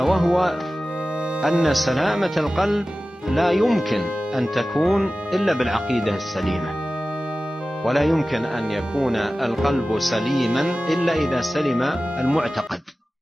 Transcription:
0.02 3.20 A#3 soft
0.02 2.42 D#5 medium
0.02 3.21 G5 soft
0.06 2.90 D#3 medium
0.06 2.94 D#3 medium
0.06 0.77 G4 medium
0.06 frame drum medium
0.85 2.08 C5 medium
1.66 frame drum soft
2.06 2.46 A#4 medium
2.06 frame drum medium
2.47 2.86 G#4 medium
2.47 frame drum medium
2.86 3.25 G4 soft
2.86 frame drum soft
3.21 6.38 G#2 soft
3.21 6.36 G#3 soft
3.21 6.36 D#4 soft
3.21 6.37 G#4 soft
3.21 4.80 G#4 medium
3.26 6.44 G#2 medium
3.26 4.41 C5 medium
3.26 frame drum medium
4.46 4.88 C#5 medium
4.85 6.39 G#4 medium
4.85 5.25 D#5 medium
4.85 frame drum soft
5.25 5.63 D#5 medium
5.63 6.06 F5 medium
5.63 frame drum soft
6.02 7.60 D#5 medium
6.02 frame drum soft
6.41 8.79 D#3 medium
6.41 8.75 D#3 soft
6.41 7.95 G4 soft
6.41 7.97 G4 medium
6.41 7.95 A#4 soft
6.41 frame drum medium
7.60 8.03 C5 medium
7.97 9.53 G4 soft
7.97 9.59 G4 medium
7.97 9.53 A#4 soft
7.97 9.19 A#4 medium
7.97 frame drum soft
8.78 9.54 G3 soft
8.78 9.60 G3 medium
8.78 frame drum soft
9.18 frame drum soft
9.55 12.67 C3 soft
9.55 12.45 F3 medium
9.55 12.67 F4 soft
9.55 11.93 G#4 medium
9.55 12.67 G#4 soft
9.55 10.77 C5 medium
9.55 frame drum medium
9.59 12.41 F3 soft
10.76 11.15 C#5 medium
11.16 11.53 D#5 medium
11.16 frame drum soft
11.54 11.95 D#5 medium
11.94 12.67 G#4 medium
11.94 12.32 F5 medium
11.94 frame drum medium
12.32 12.67 D#5 medium
12.32 frame drum soft

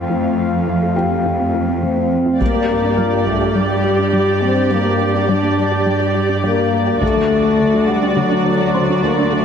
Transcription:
0.00 2.16 F2 soft
0.00 2.41 A3 medium
0.00 2.41 C4 medium
0.00 2.41 F4 medium
0.00 2.41 F5 medium
0.00 0.95 G5 soft
0.10 0.18 F3 medium
0.67 0.76 F3 medium
0.83 0.91 A3 medium
0.96 1.05 F4 soft
0.96 2.36 G4 soft
0.96 2.36 G5 soft
1.26 1.34 F3 medium
1.40 1.49 C4 soft
1.54 1.63 F4 soft
1.68 1.77 C4 soft
1.83 1.91 F3 medium
1.83 2.36 C4 medium
1.97 2.05 C4 soft
2.26 2.35 F4 medium
2.40 6.98 G2 soft
2.40 2.49 G3 medium
2.40 6.98 G3 medium
2.40 3.27 A#3 medium
2.40 6.98 D4 medium
2.40 6.98 G4 soft
2.40 6.98 G4 medium
2.40 6.98 D5 soft
2.40 6.98 D5 medium
2.40 taiko medium
2.55 2.63 A#3 medium
2.69 2.78 D4 medium
2.84 2.92 D4 soft
2.97 3.07 G3 medium
2.97 4.67 F4 soft
2.97 4.67 F5 soft
3.13 3.21 A#3 medium
3.27 3.55 A3 medium
3.27 taiko soft
3.42 3.50 G4 medium
3.54 4.40 G3 medium
3.54 3.64 G3 medium
3.70 3.79 G4 soft
3.84 3.93 G4 medium
3.99 4.07 D4 soft
4.13 4.22 G3 medium
4.27 4.36 G4 soft
4.42 4.51 A#3 soft
4.42 4.71 C4 medium
4.56 4.65 G4 medium
4.70 4.79 G3 medium
4.70 5.28 A#3 medium
4.85 4.94 A#3 medium
5.00 5.09 D4 medium
5.14 5.23 D4 soft
5.28 5.37 G3 medium
5.28 6.15 D4 medium
5.43 5.52 A#3 soft
5.72 5.80 G4 soft
5.86 5.95 G3 medium
6.00 6.09 G4 medium
6.14 6.23 G4 soft
6.29 6.38 D4 soft
6.44 6.52 G3 medium
6.44 6.98 A#3 medium
6.58 6.67 G4 soft
6.73 6.81 A#3 medium
6.87 6.96 G4 medium
7.01 9.45 D2 soft
7.01 7.10 D3 medium
7.01 9.45 F#3 medium
7.01 7.86 A3 medium
7.01 9.45 D4 medium
7.01 9.45 F#4 soft
7.01 9.45 A4 medium
7.01 9.45 D5 soft
7.01 9.45 D5 medium
7.01 taiko medium
7.16 7.24 F#3 medium
7.30 7.39 A3 medium
7.45 7.53 A3 medium
7.59 7.68 D3 medium
7.74 7.83 F#3 medium
7.88 8.17 G3 medium
7.88 9.45 F#5 soft
8.03 8.11 D4 soft
8.16 8.25 D3 medium
8.16 9.04 F#3 medium
8.31 8.40 D4 soft
8.45 8.54 D4 medium
8.60 8.69 A3 medium
8.74 8.83 D3 medium
8.74 9.45 C5 soft
8.74 9.45 C6 soft
8.90 8.98 D4 soft
9.03 9.12 F#3 medium
9.03 9.32 A#3 medium
9.18 9.27 D4 medium
9.32 9.41 D3 medium
9.32 9.45 A3 medium

